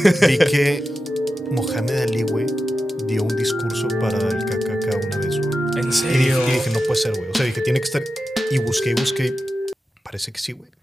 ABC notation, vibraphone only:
X:1
M:4/4
L:1/8
Q:1/4=148
K:Cdor
V:1 name="Vibraphone"
c A2 B2 A B B | c A2 G4- G | G F2 A2 G A A | B G2 F4- F |
c A2 B2 A B B | c A2 G4- G |]